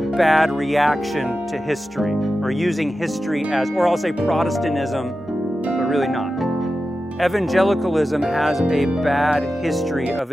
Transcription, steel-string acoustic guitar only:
0.13 1.89 F4 soft
0.37 2.10 G#4 soft
0.87 2.31 G4 soft
1.11 2.51 A#4 soft
3.44 4.50 D#4 medium
4.17 5.92 A#3 medium
5.64 6.70 C4 medium
7.11 8.87 D4 medium
8.22 8.92 G4 medium
8.46 8.68 C5 soft
8.69 9.34 D5 soft
9.33 10.19 C5 medium
10.06 10.19 F5 medium

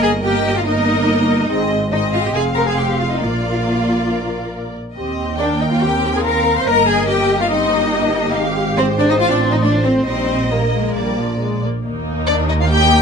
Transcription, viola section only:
0.00 0.22 A#3 medium
0.00 0.22 A#4 medium
0.23 0.65 A#3 medium
0.23 0.64 A#4 medium
0.66 1.49 A#3 medium
0.66 1.48 A#4 medium
1.50 1.89 C4 medium
1.50 1.89 G#4 medium
1.92 2.34 C4 medium
1.92 2.34 G#4 medium
2.35 3.20 C4 medium
2.35 3.20 G#4 medium
3.21 4.75 A#3 medium
3.21 4.73 A#4 medium
4.97 5.37 C4 medium
4.97 5.37 G4 medium
5.40 5.83 A#3 medium
5.40 6.67 A#4 medium
5.83 6.68 C4 medium
6.68 7.08 A#3 medium
6.68 7.50 A#4 medium
7.10 7.51 A#3 medium
7.52 7.73 C4 medium
7.52 9.21 G4 medium
7.73 8.36 A#3 medium
8.35 8.76 G#3 medium
8.77 9.20 G#3 medium
9.20 9.64 C4 medium
9.20 9.62 F4 medium
9.63 10.08 A3 medium
9.63 10.07 F4 medium
10.07 10.47 G3 medium
10.07 10.47 D#4 medium
10.52 10.60 G3 medium
10.74 10.96 G#3 medium
10.97 11.20 G3 medium
11.19 11.41 F3 medium
11.40 11.63 G#3 medium
11.64 11.84 A#3 medium
11.85 12.67 A#3 medium
11.85 12.67 D#4 medium
12.72 13.01 A#3 medium
12.72 13.01 D#4 medium

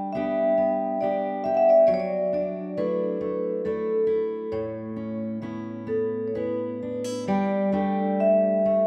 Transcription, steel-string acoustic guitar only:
0.00 1.87 G3 medium
0.00 0.15 D4 soft
0.15 0.56 B3 soft
0.15 1.02 D4 soft
0.15 1.02 G4 soft
0.58 1.01 B3 soft
1.02 1.97 B3 soft
1.02 2.32 D4 soft
1.02 1.44 G4 soft
1.45 1.97 G4 medium
1.88 4.51 F#3 medium
2.33 2.76 D4 soft
2.77 3.20 A3 soft
2.77 3.64 D4 soft
2.77 3.66 E4 medium
3.21 3.65 A3 soft
3.65 5.41 A3 soft
3.65 4.61 D4 soft
3.65 4.06 E4 soft
4.07 5.43 E4 soft
4.52 7.29 A2 medium
4.96 5.41 C#4 soft
5.42 5.86 B3 soft
5.42 6.34 C#4 soft
5.42 6.35 E4 soft
5.87 6.34 B3 soft
6.35 7.38 B3 soft
6.35 7.38 C#4 soft
6.35 6.82 E4 soft
6.82 7.04 D4 soft
7.04 7.28 E4 soft
7.28 8.87 G3 medium
7.28 7.72 G4 medium
7.72 8.65 A3 soft
7.72 8.87 D4 soft
7.72 8.87 G4 medium
8.65 8.87 A3 soft

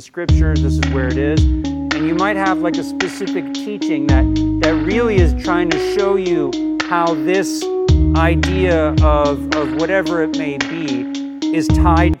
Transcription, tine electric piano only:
0.28 0.78 D#4 medium
0.83 1.07 C#4 medium
1.10 1.59 D#4 medium
1.64 1.89 C#4 medium
1.92 2.41 D#4 medium
2.46 2.71 D#4 medium
2.73 3.22 C#4 medium
3.27 3.76 C#4 medium
3.81 4.06 D#4 medium
4.09 4.58 D#4 medium
4.63 4.88 D#4 medium
4.91 5.40 B3 medium
5.45 5.69 D#4 medium
5.72 6.21 F#4 medium
6.27 6.51 F4 medium
6.53 7.02 D#4 medium
7.08 7.57 D#4 medium
7.62 7.87 F#4 medium
7.89 8.38 D#4 medium
8.43 8.68 C#4 medium
8.71 9.19 D#4 medium
9.25 9.49 C#4 medium
9.51 10.01 D#4 medium
10.06 10.30 D#4 medium
10.33 10.82 C#4 medium
10.88 11.37 C#4 medium
11.42 11.67 D#4 medium
11.70 12.14 D#4 medium

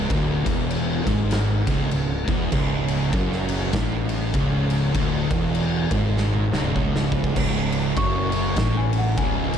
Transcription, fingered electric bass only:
0.10 0.44 D1 medium
0.46 1.03 E1 loud
1.07 1.63 G#1 loud
1.67 1.90 C#1 loud
1.92 2.25 C#1 medium
2.27 2.50 E1 medium
2.52 3.09 C#1 loud
3.13 3.69 F#1 medium
3.73 4.30 A1 loud
4.34 4.90 C#1 loud
4.95 5.28 D1 loud
5.31 5.87 E1 loud
5.91 6.47 G#1 medium
6.51 7.32 C#1 loud
7.36 7.93 C#1 loud
7.97 8.53 F#1 medium
8.57 9.13 A1 loud
9.18 9.58 C#1 loud

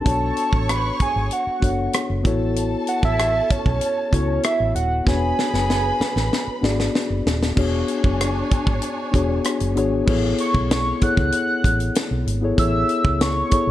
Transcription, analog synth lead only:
0.00 0.72 A5 loud
0.71 1.01 B5 loud
1.02 1.34 G#5 medium
1.33 2.26 F#5 medium
2.88 3.03 F#5 medium
3.05 3.53 E5 medium
3.51 4.13 C#5 medium
4.14 4.42 C#5 medium
4.45 4.74 E5 loud
4.75 5.04 F#5 loud
5.08 6.91 G#5 loud
10.40 10.69 C#6 medium
10.72 11.04 C#6 loud
11.03 12.27 F#6 loud
12.59 13.23 E6 loud
13.22 13.70 C#6 loud

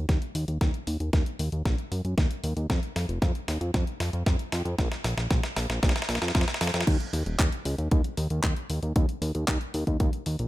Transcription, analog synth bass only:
0.09 0.19 D#2 loud
0.35 0.45 D#2 medium
0.48 0.58 D#2 medium
0.61 0.71 D#2 loud
0.87 0.97 D#2 medium
1.00 1.10 D#2 medium
1.13 1.23 D#2 loud
1.39 1.49 D#2 medium
1.53 1.63 D#2 medium
1.66 1.76 A#1 loud
1.92 2.02 F#2 loud
2.05 2.15 F#2 medium
2.18 2.28 D#2 loud
2.44 2.54 D#2 medium
2.57 2.67 D#2 medium
2.70 2.80 F2 loud
2.96 3.06 F2 medium
3.09 3.19 F1 medium
3.22 3.32 F2 loud
3.48 3.58 D#2 medium
3.61 3.71 F2 medium
3.74 3.84 F2 loud
4.00 4.10 F2 loud
4.13 4.23 F2 medium
4.26 4.36 F2 loud
4.52 4.62 F2 medium
4.65 4.75 F2 medium
4.79 4.89 A#1 loud
5.05 5.15 A#1 loud
5.17 5.28 A#1 medium
5.31 5.41 A#1 loud
5.57 5.67 A#1 medium
5.70 5.80 A#1 medium
5.83 5.93 A#1 loud
6.09 6.19 A#1 loud
6.22 6.32 F2 medium
6.35 6.45 F2 loud
6.61 6.71 F2 medium
6.74 6.84 F2 medium
6.87 6.97 D#2 loud
7.13 7.23 D#2 medium
7.26 7.36 D#1 medium
7.39 7.49 D#2 loud
7.65 7.75 C#2 loud
7.78 7.89 D#2 medium
7.92 8.02 D#2 loud
8.17 8.28 D#2 loud
8.31 8.41 D#2 medium
8.44 8.54 D#2 loud
8.70 8.80 D#2 medium
8.83 8.93 D#2 medium
8.96 9.06 D#2 loud
9.22 9.32 D#2 medium
9.35 9.45 D#2 medium
9.48 9.58 D#2 loud
9.74 9.84 D#2 medium
9.87 9.97 D#2 medium
10.00 10.10 D#2 loud
10.26 10.37 D#2 medium
10.40 10.47 A#1 medium

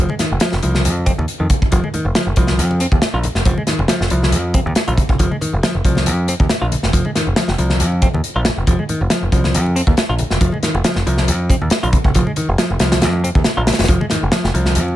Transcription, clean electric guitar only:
0.10 0.14 G#3 medium
0.19 0.31 D#3 medium
0.41 0.52 F3 medium
0.63 1.05 F3 medium
1.06 1.11 C4 loud
1.40 1.47 D#3 medium
1.72 1.82 F3 loud
1.84 1.88 G#3 medium
1.94 2.05 D#3 medium
2.16 2.27 F3 medium
2.38 2.80 F3 medium
2.81 2.85 C4 loud
3.14 3.18 F4 medium
3.46 3.56 F3 loud
3.58 3.62 G#3 medium
3.68 3.79 D#3 medium
3.90 4.00 F3 medium
4.11 4.54 F3 medium
4.54 4.59 C4 loud
4.88 4.92 F4 medium
5.20 5.30 F3 loud
5.31 5.35 G#3 medium
5.41 5.52 D#3 medium
5.63 5.74 F3 medium
5.85 6.28 F3 medium
6.29 6.33 C4 loud
6.62 6.66 F4 medium
6.94 7.04 F3 loud
7.06 7.09 G#3 medium
7.16 7.27 D#3 medium
7.37 7.48 F3 medium
7.59 8.01 F3 medium
8.02 8.07 C4 loud
8.36 8.40 F4 medium
8.68 8.78 F3 loud
8.79 8.83 G#3 medium
8.89 9.00 D#3 medium
9.11 9.22 F3 medium
9.33 9.75 F3 medium
9.76 9.81 C4 loud
10.09 10.14 F4 medium
10.41 10.52 F3 loud
10.53 10.57 G#3 medium
10.63 10.74 D#3 medium
10.85 10.96 F3 medium
11.07 11.49 F3 medium
11.50 11.55 C4 loud
11.83 11.87 F4 medium
12.15 12.26 F3 loud
12.27 12.31 G#3 medium
12.37 12.48 D#3 medium
12.58 12.70 F3 medium
12.81 13.23 F3 medium
13.24 13.29 C4 loud
13.57 13.61 F4 medium
13.89 14.00 F3 loud
14.01 14.05 G#3 medium
14.11 14.22 D#3 medium
14.32 14.44 F3 medium
14.54 14.95 F3 medium

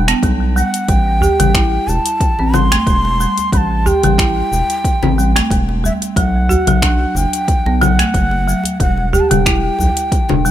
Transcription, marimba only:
0.08 0.22 B3 loud
0.24 0.55 G3 medium
0.56 0.73 G3 medium
0.89 1.06 G3 medium
1.22 1.38 G4 loud
1.40 1.53 G3 loud
1.55 1.65 E4 medium
2.39 2.53 C4 medium
2.54 2.71 G3 loud
2.72 2.85 A3 loud
2.87 3.18 G3 medium
3.20 3.37 G3 medium
3.53 3.70 G3 medium
3.86 4.02 G4 loud
4.04 4.17 G3 loud
4.19 4.29 E4 medium
5.03 5.16 C4 medium
5.18 5.35 G3 loud
5.36 5.49 A3 loud
5.51 5.82 G3 medium
5.84 6.01 G3 medium
6.17 6.34 F#3 medium
6.49 6.65 F#4 loud
6.68 6.81 F#3 loud
6.83 6.93 D4 medium
7.66 7.80 B3 medium
7.81 7.98 F#3 loud
7.99 8.13 A3 loud
8.15 8.46 F#3 medium
8.47 8.64 F#3 medium
8.80 8.97 G3 medium
9.13 9.29 G4 loud
9.31 9.45 G3 loud
9.46 9.56 E4 medium
10.30 10.43 D4 medium
10.45 10.50 G3 loud

